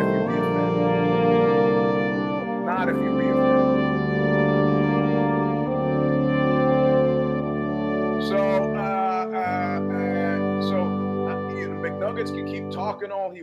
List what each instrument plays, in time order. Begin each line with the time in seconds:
Already playing: tuba C2, euphonium D#3, trombone section G3, french horn section A3, trumpet section C5
0.23 tuba A#1, euphonium D3, trombone section G3, french horn section A#3, trumpet section D5
1.47 tuba C2
2.10 french horn section D4
2.40 french horn section A#3
2.75 tuba D2, euphonium D3, trombone section G3, french horn section C4, trumpet section D5
4.16 french horn section A#3
5.67 tuba D2, euphonium D3, trombone section F#3, french horn section C4, trumpet section D5
7.41 euphonium D3, trombone section F#3, french horn section A3, trumpet section D5
9.43 tuba G2, euphonium D3, trombone section G3, french horn section B3, trumpet section D5